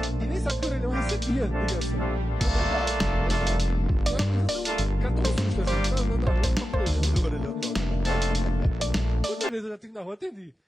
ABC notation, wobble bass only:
X:1
M:4/4
L:1/16
Q:"Swing 16ths" 1/4=101
K:Gm
V:1 name="Wobble bass" clef=bass
B,,,16 | G,,,2 z2 F,,,6 G,,,2 G,,2 z2 | G,,,2 B,,,2 G,, G,,,4 B,,,3 z2 D,,2 | B,,,2 z2 F,,,6 B,,,2 B,,,2 z2 |]